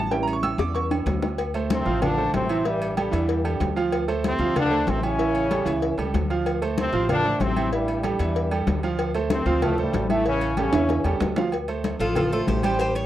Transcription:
Already playing: A1 A5
0.11 G3 C#4 E4 G5, cowbell, high conga
0.23 A#5
0.27 high conga, low agogo
0.33 C#6
0.43 E6, cowbell, high conga, low timbale, low agogo
0.58 E2 D6, cowbell, high bongo, low agogo
0.74 C#6, cowbell, high conga
0.90 low bongo, high conga, high timbale, low agogo
1.06 D2, cowbell, low bongo, high conga, low timbale, low agogo
1.22 low bongo, low timbale, low agogo
1.38 cowbell, high conga, low agogo
1.54 A3 A4 C5, high conga, low agogo
1.70 C3 C4, cowbell, high conga, low timbale, low agogo
1.85 A1 F3 F4 F5, high conga
2.01 D3 F3 D4 F4 F5, cowbell, high conga, low conga, low agogo
2.18 A3 A4 C5, high conga
2.34 A1 C3 C4, cowbell, high conga, low timbale, low agogo
2.49 E3 E4 E5, low agogo
2.65 G2 E3 G3 E4 E5, cowbell, high conga
2.82 high conga, low agogo
2.97 G2 G3 G4 A4, cowbell, high conga, low timbale, low agogo
3.11 E2 E3 E4 E5, cowbell, low agogo
3.29 cowbell, high conga
3.44 G3 G4 A4, high conga, low agogo
3.60 D2, cowbell, high conga, low timbale, low agogo
3.76 F3 F4 F5, high conga, low agogo
3.92 cowbell, high conga, low agogo
4.08 A3 A4 C5, high conga, low agogo
4.24 C3 C4, cowbell, high conga, low timbale, low agogo
4.39 D2 F3 F4 F5, high conga
4.55 D3 F3 D4 F4 F5, cowbell, high conga, low conga, low agogo
4.71 A3 A4 C5, high conga
4.87 A1 C3 C4, cowbell, high conga, low timbale, low agogo
5.02 C#3 E3 C#4 E4 E5, low agogo
5.18 E3 E4 E5, cowbell, high conga
5.35 high conga, low agogo
5.51 G3 G4 A4, cowbell, high conga, low timbale, low agogo
5.65 C#2 E3 E4 E5, cowbell, low agogo
5.82 cowbell, high conga
5.97 C#2 G3 G4 A4, high conga, low agogo
6.14 D2, cowbell, high conga, low timbale, low agogo
6.30 F3 F4 F5, low agogo
6.46 cowbell, high conga, low agogo
6.62 A3 A4 C5, high conga, low agogo
6.78 C3 C4, cowbell, high conga, low timbale, low agogo
6.92 A1 F3 F4 F5, high conga
7.09 D3 F3 D4 F4 F5, cowbell, high conga, low conga, low agogo
7.24 A3 A4 C5, high conga
7.40 A1 C3 C4, cowbell, high conga, low timbale, low agogo
7.56 E3 E4 E5, high conga, low agogo
7.72 G2 E3 G3 E4 E5, cowbell, high conga
7.88 high conga, low agogo
8.03 G2 G3 G4 A4, cowbell, high conga, low timbale, low agogo
8.19 E2 E3 E4 E5, cowbell, low agogo
8.36 cowbell, high conga
8.51 G3 G4 A4, high conga, low agogo
8.67 D2, cowbell, high conga, low timbale, low agogo
8.83 F3 F4 F5, high conga, low agogo
8.99 cowbell, high conga, low agogo
9.15 A3 A4 C5, high conga, low agogo
9.30 C3 C4, cowbell, high conga, low timbale, low agogo
9.46 D2 F3 F4 F5, high conga
9.62 A2 F3 A3 F4 F5, cowbell, high conga, low conga, low agogo
9.78 G2 G3 A3 A4 C5, high conga, low conga
9.93 A1, cowbell, high conga, low timbale, low agogo
10.10 A2 E3 A3 E4 E5, high conga, low agogo
10.26 C#3 E3 C#4 E4 E5, cowbell, high conga
10.41 high conga, low agogo
10.57 C#3 G3 C#4 G4 A4, cowbell, high conga, low timbale, low agogo
10.72 E2 E3 E4 E5, cowbell, high timbale, low agogo
10.89 cowbell, high bongo, high conga, high timbale
11.04 E2 G3 G4 A4, high bongo, high conga, low agogo
11.20 D2, cowbell, low bongo, high conga, low timbale, low agogo
11.36 F3 F4 F5, low bongo, high conga, low timbale, low agogo
11.52 cowbell, high conga, low agogo
11.68 A3 A4 C5, high conga, low agogo
11.84 cowbell, high conga, low timbale, low agogo
11.99 A1 F3 F4 A4 F5, high conga
12.15 F3 F4 A4 F5, cowbell, high conga, low conga, low agogo
12.32 A3 F4 A4 C5, high conga
12.47 A1 G4 C5, cowbell, high conga, low timbale, low agogo
12.63 G3 G4 C5 G5, high conga, low agogo
12.79 G3 G4 C5 G5, cowbell, high conga
12.95 C#5, high conga, low agogo

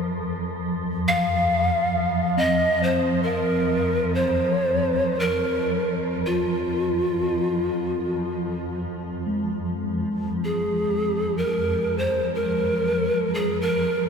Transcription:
Already playing: F2 F3
1.08 F5
2.37 C4 D#5
2.83 C5
3.23 A#4
4.15 C5
5.20 A#4
6.26 F4
9.19 F2 F3
9.27 G#3
10.45 G#4
11.38 A#4
11.98 C5
12.35 A#4
13.34 G#4
13.61 A#4

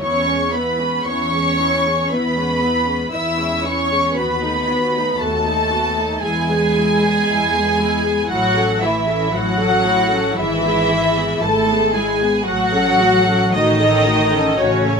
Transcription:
0.00 E2 B3 C#4 E4 C#5 C#6
0.27 G#3 C#4
0.53 B3 E4 B4 B5
0.80 G#3 C#4
1.06 E2 B3 C#4 E4 C#5 C#6
1.33 G#3 C#4
1.59 B3 E4
1.85 G#3 C#4
2.12 E2 B3 E4 B4 B5
2.37 G#3 C#4
2.63 B3 E4
2.88 G#3 C#4
3.13 E2 B3 E4 E5 E6
3.39 G#3 C#4
3.64 B3 C#4 E4 C#5 C#6
3.91 G#3 C#4
4.16 D#2 B3 F#4 B4 B5
4.43 A3 D#4
4.69 B3 F#4
4.95 A3 D#4
5.20 D#2 A3 B3 F#4 A4 A5
5.46 A3 D#4
5.72 B3 F#4
5.97 A3 D#4
6.23 E2 G#3 E4 G#4 G#5
6.50 B3 G#4
6.76 G#3 E4
7.03 B3 G#4
7.27 E2 G#3 E4
7.54 B3 G#4
7.80 G#3 E4
8.05 B3 G#4
8.29 A1 F#3 A3 E4 F#4 F#5
8.55 C#4 A4
8.81 E3 A3 E4 E5
9.08 C#4 A4
9.33 A1 F#3 A3 E4 F#4 F#5
9.59 C#4 A4
9.85 A3 E4
10.12 C#4 A4
10.37 G#1 E3 G#3 E4 E5
10.64 B3 G#4
10.90 G#3 E4
11.16 B3 G#4
11.41 G#1 G#3 A3 E4 A4 A5
11.69 B3 G#4
11.94 G#3 E4 G#4 G#5
12.20 B3 G#4
12.46 A1 F#3 A3 F#4 F#5
12.74 C#4 A4
13.00 A3 F#4
13.27 C#4 A4
13.53 A1 D#3 A3 D#4 F#4 D#5
13.80 C#4 A4
14.06 A3 F#4
14.33 C#4 A4
14.59 A1 C#3 A3 C#4 F#4 C#5
14.86 C#4 A4

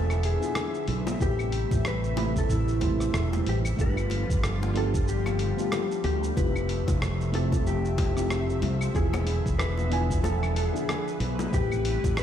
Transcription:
Already playing: E1 D3 F3 B3 D4 E4 F4 G#4 A4 E5 G#5
0.10 cross-stick, cabasa, claves
0.23 G#4, open hi-hat
0.40 B3 D4 E4 F4 G#4, cabasa
0.55 cross-stick, high bongo, cabasa
0.74 cabasa
0.88 B1, open hi-hat
1.07 high bongo, cabasa
1.19 A1 C3 G3 A3 C4 E4 G4 B4, kick, cabasa
1.39 cabasa, claves
1.52 open hi-hat
1.71 A1, kick, high bongo, cabasa
1.85 B4, cross-stick, cabasa
2.04 cabasa
2.16 A3 C4 E4 G4 B4, open hi-hat, high bongo
2.36 A4, kick, cabasa
2.50 A1 E4, kick, cabasa
2.68 cabasa
2.80 A3 C4 E4 G4 C5, kick, open hi-hat, high bongo
3.00 cross-stick, cabasa
3.14 E1, cross-stick, cabasa
3.33 high bongo, cabasa
3.46 A1 G4, open hi-hat
3.65 cabasa, claves
3.77 G1 D3 F3 A3 B3 D4 F4 G4, kick, cabasa
3.81 B4
3.97 cabasa, claves
4.10 open hi-hat, high bongo
4.29 G1, kick, cabasa
4.43 cross-stick, cabasa
4.62 high bongo, cabasa
4.73 A3 B3 D4 F4 G4, open hi-hat
4.77 A4
4.94 kick, cabasa
5.08 G4, cabasa
5.26 cross-stick, high bongo, cabasa, claves
5.39 open hi-hat
5.57 A3 B3 D4 F4 G4, cabasa
5.72 cross-stick, high bongo, cabasa
5.91 cabasa
6.04 D2 G4, open hi-hat
6.24 cabasa
6.35 F1 C3 F3 A3 C4 E4 F4 G4 B4 E5, kick, high bongo, cabasa
6.56 cabasa, claves
6.69 open hi-hat
6.87 F1, kick, high bongo, cabasa
7.02 cross-stick, cabasa
7.21 cabasa
7.32 A3 C4 E4 F4 G4 A4, open hi-hat
7.52 kick, high bongo, cabasa
7.65 F1 G4, cabasa
7.85 cabasa
7.98 kick, open hi-hat, high bongo
8.15 A3 C4 E4 F4 G4, cross-stick, cabasa
8.30 cross-stick, cabasa
8.50 cabasa
8.62 C2, open hi-hat, high bongo
8.81 cabasa, claves
8.94 E1 D3 B3 D4 E4 F4 G#4 B4, kick, cabasa
9.13 high bongo, cabasa, claves
9.27 open hi-hat
9.46 E1, kick, cabasa
9.59 B4, cross-stick, cabasa
9.77 high bongo, cabasa
9.90 B3 D4 E4 F4 G#5, open hi-hat
10.10 kick, cabasa
10.24 A4, high bongo, cabasa
10.43 cross-stick, cabasa, claves
10.56 G#4, open hi-hat
10.73 B3 D4 E4 F4 G#4, cabasa
10.89 cross-stick, high bongo, cabasa
11.08 cabasa
11.20 B1, open hi-hat
11.39 high bongo, cabasa
11.51 A1 C3 G3 A3 C4 E4 G4 B4, kick, cabasa
11.72 cabasa, claves
11.85 open hi-hat
12.04 A1, kick, high bongo, cabasa
12.17 B4, cross-stick, cabasa

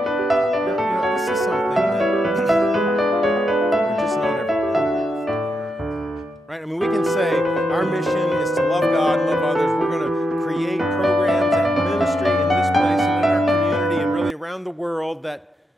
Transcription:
Already playing: B3 D5
0.06 D4 B4
0.19 G4
0.30 B3 E5
0.43 B3
0.53 D4 D5
0.67 G4
0.78 A3 A4
0.91 C#4
1.03 F#4 C#5
1.16 C#4
1.27 A3 B4
1.40 F#4
1.52 C#4 A4
1.65 F#4
1.76 G3 E5
1.89 B3
2.00 E4 C#5
2.13 G4
2.25 G3 B4
2.38 B3
2.49 E4 E5
2.62 G4
2.74 G#3 B4
2.87 B3
2.98 D4 D5
3.12 F4
3.23 G#3 C#5
3.36 B3
3.48 D4 B4
3.61 F4
3.72 A3 E5
3.86 A3
3.98 D4 D5
4.11 F#4
4.23 A3 C#5
4.37 A3
4.49 E4 E5
4.63 G4
4.75 D3 D4 F#4 E5
5.27 A2 D5
5.79 D2
6.81 E3 B3 E4 G4
7.06 E3 B4
7.32 E3 C5
7.45 B4
7.56 E3 C5
7.70 B4
7.81 D#3 B3 F#4 B4
8.06 D#3 C5
8.32 D#3 B4
8.57 D#3 C5
8.82 E3 B3 E4 D5
9.07 E3 C5
9.32 E3 B4
9.55 E3 A4
9.81 E3 G4
10.06 E3
10.31 E3
10.56 E3
10.80 G2 B3 D4 B4
11.04 G2 D5
11.28 G2 E5
11.41 D5
11.52 G2 E5
11.65 D5
11.76 F#2 C4 D4 D5
12.01 F#2 E5
12.25 F#2 D5
12.50 F#2 F#5
12.75 G2 B3 D4 G5
12.99 G2 F#5
13.23 G2 E5
13.48 G2 D5
13.72 G2 B4
13.97 G2
14.22 G2

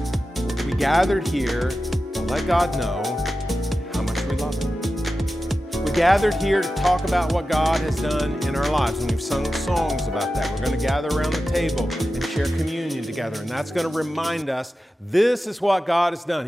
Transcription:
Already playing: A#1 D4 F4 A4 C5
0.05 shaker
0.13 kick, closed hi-hat, shaker
0.36 A#1 F3 A#3 C4 D4 A4, open hi-hat, shaker
0.49 F4, cross-stick, closed hi-hat, shaker
0.58 F3 A#3 C4 D4 F4 G4, clap, shaker
0.72 A1, kick, cross-stick
0.81 E3 A3 B3 C#4 E4 F#4 G#4 B4, open hi-hat, shaker
0.94 E4, closed hi-hat, shaker
1.03 A1 E3 A3 B3 C#4 E4 G#4, closed hi-hat, shaker
1.25 E3 A3 B3 C#4 G#4, kick, open hi-hat, shaker
1.39 A1, shaker
1.48 clap, shaker
1.61 F#4, kick, closed hi-hat
1.70 D1 F#4, open hi-hat, shaker
1.84 shaker
1.92 A4, kick, closed hi-hat, shaker
2.15 D1 A3 D4 E4 F#4 C#5, open hi-hat, shaker
2.28 cross-stick, closed hi-hat, shaker
2.37 A3 D4 E4 F#4 C#5, clap, shaker
2.51 G1, kick, cross-stick
2.60 B3 D4 G4 A4 B4 F#5 G5, open hi-hat, shaker
2.72 E5, closed hi-hat, shaker
2.82 G1, closed hi-hat, shaker
2.96 D4 G4 A4 B4 F#5
3.04 D4 G4 A4 B4 G5, open hi-hat, shaker
3.18 G1 G5, shaker
3.26 clap, shaker
3.40 closed hi-hat
3.49 A#1 F3 A#3 C4 D4 F4 A4 A#4, open hi-hat, shaker
3.63 shaker
3.71 kick, closed hi-hat, shaker
3.94 A#1 F3 A#3 C4 D4 A4, open hi-hat, shaker
4.08 cross-stick, closed hi-hat, shaker
4.16 F3 A#3 C4 D4 G4 C5, clap, shaker
4.30 A1 C5, kick, cross-stick
4.39 E3 A3 B3 C#4 E4 G#4 A4, open hi-hat, shaker
4.52 closed hi-hat, shaker
4.61 A1 E3 A3 B3 C#4 G#4, closed hi-hat, shaker
4.83 E3 A3 B3 C#4 E4 G#4, kick, open hi-hat, shaker
4.97 A1, shaker
5.06 clap, shaker
5.20 kick, closed hi-hat
5.28 D1, open hi-hat, shaker
5.42 closed hi-hat, shaker
5.50 A4, kick, closed hi-hat, shaker
5.73 D1 A3 D4 E4 F#4 C#5, open hi-hat, shaker
5.87 cross-stick, closed hi-hat, shaker
5.96 A3 D4 E4 F#4 C#5, clap, shaker
6.09 G1, kick, cross-stick
6.17 B3 D4 G4 A4 B4 F#5 G5, open hi-hat, shaker
6.31 E5, closed hi-hat, shaker
6.40 G1, closed hi-hat, shaker
6.54 D4 G4 A4 B4 F#5
6.63 D4 G4 A4 B4 G5, open hi-hat, shaker
6.76 G1 G5, shaker
6.85 clap, shaker
6.99 closed hi-hat
7.07 A#1 F3 A#3 C4 D4 F4 A4, open hi-hat, shaker
7.21 shaker
7.30 kick, closed hi-hat, shaker
7.52 A#1 F3 A#3 C4 D4 A4, open hi-hat, shaker
7.66 F4, cross-stick, closed hi-hat, shaker
7.75 F3 A#3 C4 D4 F4 G4, clap, shaker
7.88 A1, kick, cross-stick
7.97 E3 A3 B3 C#4 E4 F#4 G#4, open hi-hat, shaker
8.11 E4, closed hi-hat, shaker
8.19 A1 E3 A3 B3 C#4 E4 G#4, closed hi-hat, shaker
8.42 E3 A3 B3 C#4 G#4, kick, open hi-hat, shaker
8.55 A1, shaker
8.64 clap, shaker
8.78 F#4, kick, closed hi-hat
8.87 D1 F#4, open hi-hat, shaker
9.00 shaker
9.09 A3 C#4, kick, closed hi-hat, shaker
9.30 D1 A3 D4 E4 F#4 C#5, open hi-hat, shaker
9.44 cross-stick, closed hi-hat, shaker
9.53 A3 D4 E4 F#4 C#5, clap, shaker
9.67 G1, kick, cross-stick
9.76 B3 D4 G4 A4 B4 F#5 G5, open hi-hat, shaker
9.89 E5, closed hi-hat, shaker
9.98 G1, closed hi-hat, shaker
10.12 D4 G4 A4 B4 F#5
10.21 D4 G4 A4 B4 G5, open hi-hat, shaker
10.35 G1 G5, shaker
10.43 clap, shaker
10.57 closed hi-hat
10.65 A#1 F3 A#3 C4 D4 F4 A4 A#4, open hi-hat, shaker
10.79 shaker
10.88 kick, closed hi-hat
11.10 A#1 F3 A#3 C4 D4 A4, open hi-hat, shaker
11.24 cross-stick, closed hi-hat, shaker
11.33 F3 A#3 C4 D4 G4 C5, clap, shaker
11.46 A1 C5, kick, cross-stick
11.55 E3 G#3 A3 B3 C#4 E4 G#4 A4, open hi-hat, shaker
11.69 closed hi-hat, shaker
11.78 A1 E3 A3 B3 C#4 G#4, closed hi-hat, shaker
11.91 clap, closed hi-hat
12.00 E3 A3 B3 C#4 E4 G#4, kick, open hi-hat, shaker
12.14 E1, shaker
12.22 clap, shaker
12.36 kick, closed hi-hat
12.45 E2, open hi-hat, shaker
12.58 closed hi-hat, shaker
12.67 D3 A3 C#4 E4, closed hi-hat, crash, shaker
12.90 A3 D4 E4 F#4 C#5, open hi-hat, shaker
13.03 closed hi-hat, shaker
13.12 A3 D4 E4 F#4 C#5, shaker
13.34 G2 B3 D4 G4 A4 B4 F#5, open hi-hat, shaker
13.47 closed hi-hat, shaker
13.57 closed hi-hat, shaker
13.70 D4 G4 A4 B4 F#5
13.79 D4 G4 A4 B4 G5, open hi-hat, shaker
13.93 shaker
14.02 shaker
14.15 closed hi-hat
14.24 A#2 F3 A#3 C4 D4 F4 A4, open hi-hat, shaker
14.37 shaker

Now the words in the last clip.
We gathered here to let God know how much we love Him. We gathered here to talk about what God has done in our lives, and we've sung songs about that. We're going to gather around the table and share communion together, and that's going to remind us this is what God has done.